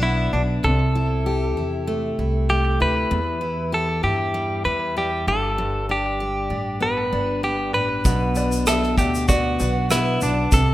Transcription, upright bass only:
0.00 0.29 B1 medium
0.33 0.61 B1 medium
0.64 1.57 C2 medium
1.57 2.14 E2 medium
2.19 2.76 C2 medium
2.81 3.09 D2 medium
3.11 4.00 E2 medium
4.03 4.61 G2 medium
4.65 5.23 E2 medium
5.27 6.47 G1 medium
6.50 7.08 A1 medium
7.12 7.74 G1 medium
7.74 8.03 A1 medium
8.05 8.94 B1 medium
8.98 9.56 D2 medium
9.60 10.18 B1 medium
10.22 10.50 B1 medium
10.52 10.73 C2 medium

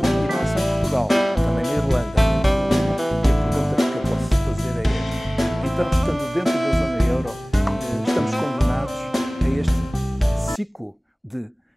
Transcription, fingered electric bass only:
0.03 0.24 A1 medium
0.43 0.84 A1 medium
0.83 1.04 G1 medium
1.37 1.58 A1 medium
1.77 1.98 A1 medium
2.17 2.38 A1 loud
2.71 2.92 A1 medium
3.11 3.52 A1 medium
3.50 3.71 G1 medium
4.04 4.25 A1 medium
4.31 4.55 G1 medium
4.58 4.82 A1 medium
4.85 5.17 A1 medium
5.25 5.46 G1 medium
5.51 5.83 A1 medium
5.92 6.13 E2 medium
6.73 6.83 E2 medium
7.00 7.21 E2 medium
7.54 7.75 G2 medium
7.92 8.03 A2 medium
8.18 8.40 A2 medium
8.61 8.82 A1 medium
9.41 9.83 E2 medium
9.93 10.21 C2 medium
10.21 10.53 A1 medium

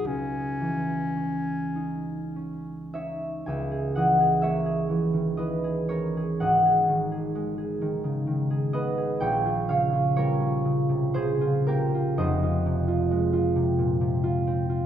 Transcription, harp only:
0.00 1.74 D#4 soft
0.04 3.47 C#2 soft
0.60 3.51 E3 soft
1.17 2.35 C#4 soft
1.76 2.93 D#4 soft
2.36 5.89 C#4 soft
2.94 3.51 D#4 soft
2.94 4.42 C#5 soft
2.94 3.47 E5 medium
3.46 6.45 C#2 soft
3.46 4.41 E5 medium
3.46 7.36 G#5 medium
3.72 4.19 G#4 soft
3.95 4.88 E3 soft
3.95 5.36 D#5 medium
3.95 4.75 F#5 medium
4.20 4.64 G#4 soft
4.42 6.46 A#3 soft
4.42 5.88 C#5 medium
4.42 6.45 E5 medium
4.66 5.63 G#4 soft
4.89 5.37 E3 soft
5.13 5.57 D#3 soft
5.37 6.45 E3 soft
5.37 8.73 B4 medium
5.37 6.26 D#5 medium
5.64 6.16 G#4 soft
5.89 6.45 C#4 soft
5.89 6.45 A#4 medium
5.89 6.44 C#5 medium
6.17 6.64 G#4 soft
6.40 9.26 G#1 soft
6.40 8.72 D#5 medium
6.40 9.26 F#5 medium
6.65 7.10 G#4 soft
6.89 7.80 D#3 soft
7.12 7.57 G#4 soft
7.35 9.27 G#3 soft
7.58 8.49 G#4 soft
7.81 8.26 D#3 soft
8.04 8.44 C#3 soft
8.27 9.26 D#3 soft
8.50 8.96 G#4 soft
8.73 9.26 B3 soft
8.73 9.26 B4 medium
8.73 9.25 D#5 medium
8.98 9.26 G#4 soft
9.20 12.21 A#1 medium
9.20 9.69 C#5 medium
9.20 12.21 G5 medium
9.46 9.92 F4 soft
9.69 10.64 C#3 soft
9.69 10.15 C#5 medium
9.69 13.59 F5 medium
9.93 10.39 F4 soft
10.16 12.22 G3 soft
10.16 11.65 A#4 medium
10.16 12.22 C#5 medium
10.40 11.40 F4 soft
10.65 11.14 C#3 soft
10.89 11.32 C3 soft
11.14 12.22 C#3 soft
11.14 14.86 G#4 medium
11.14 12.03 C5 medium
11.41 11.93 F4 medium
11.67 12.22 A#3 medium
11.67 12.22 G4 medium
11.67 12.22 A#4 medium
11.95 12.42 F4 medium
12.17 14.86 F1 medium
12.17 14.86 F2 medium
12.17 14.86 C5 medium
12.17 14.86 D#5 medium
12.43 12.87 F4 soft
12.66 13.54 C3 soft
12.88 13.32 F4 medium
13.11 14.86 G#3 medium
13.33 14.22 F4 medium
13.56 14.00 C3 medium
13.79 14.16 A#2 soft
14.01 14.86 C3 soft
14.24 14.68 F4 medium
14.47 14.86 C4 medium
14.69 14.86 F4 medium

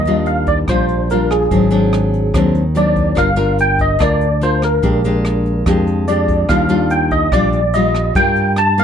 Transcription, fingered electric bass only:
0.00 0.64 D#2 medium
0.68 1.47 A#1 medium
1.51 2.30 G#1 medium
2.34 3.13 D#2 medium
3.17 3.96 G1 loud
4.00 4.79 D2 medium
4.84 5.62 A#1 medium
5.66 6.45 F2 medium
6.49 7.28 D#2 loud
7.32 8.11 A#1 medium
8.15 8.84 G2 loud

